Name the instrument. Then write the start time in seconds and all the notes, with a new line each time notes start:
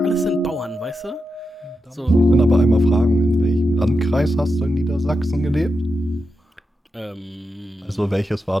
tine electric piano
Already playing: F#3 C#4 F4 D#5
2.07 D#2 F#3 A#3
2.12 C#4 F4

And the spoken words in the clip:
alles sind Bauern, weißt du? Da So. muss ich dann aber einmal fragen, in welchem Landkreis hast du in Niedersachsen gelebt? Ähm, Also welches war